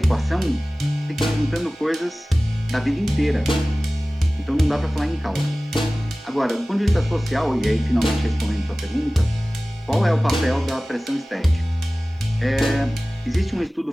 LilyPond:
<<
  \new Staff \with { instrumentName = "Fingered electric bass" } { \clef bass \time 12/8 \key a \dorian \tempo 4. = 53 d,4 d8 a,,8 r4 a,,4 d,8 d,4. | d,4 d8 a,,8 r4 a,,4 d,8 d,4. | a,,4 a,8 e,8 r4 e,4 a,,8 a,,4. | }
  \new DrumStaff \with { instrumentName = "Drums" } \drummode { \time 12/8 <bd cymr>8 cymr8 cymr8 <cymr sn>8 cymr8 cymr8 <bd cymr>8 cymr8 cymr8 <cymr sn>8 cymr8 <bd cymr>8 | <bd cymr>8 cymr8 <cymr sn>8 <cymr sn>8 cymr8 cymr8 <bd cymr>8 cymr8 cymr8 <cymr sn>8 cymr8 cymr8 | <bd cymr>8 cymr8 cymr8 <cymr sn>8 cymr8 cymr8 <bd cymr>8 cymr8 cymr8 <cymr sn>8 cymr8 <bd cymr>8 | }
>>